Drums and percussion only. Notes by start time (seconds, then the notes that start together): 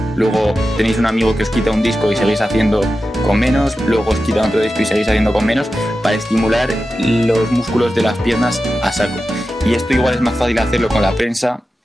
0.23 hi-hat pedal
0.34 snare
0.45 floor tom
0.56 kick, crash
0.88 hi-hat pedal, ride
1.09 ride
1.21 ride
1.53 hi-hat pedal, ride
1.73 ride
1.85 ride
2.17 hi-hat pedal, ride
2.38 ride
2.50 ride
2.82 hi-hat pedal, ride
3.14 ride
3.47 hi-hat pedal, ride
3.67 ride
3.79 ride
4.11 hi-hat pedal, ride
4.31 ride
4.43 ride
4.63 ride
4.76 hi-hat pedal, ride
4.96 ride
5.08 ride
5.40 hi-hat pedal, ride
5.73 ride
6.05 hi-hat pedal, ride
6.25 ride
6.37 ride
6.70 hi-hat pedal, ride
6.91 ride
7.03 ride
7.23 ride
7.35 hi-hat pedal, ride
7.55 ride
7.67 ride
8.00 snare, hi-hat pedal, ride
8.20 kick
8.32 ride
8.64 hi-hat pedal, ride
8.97 ride
9.29 hi-hat pedal, ride
9.49 ride
9.61 ride
9.93 hi-hat pedal, ride
10.13 ride
10.26 ride
10.57 hi-hat pedal, ride
10.78 snare
10.90 ride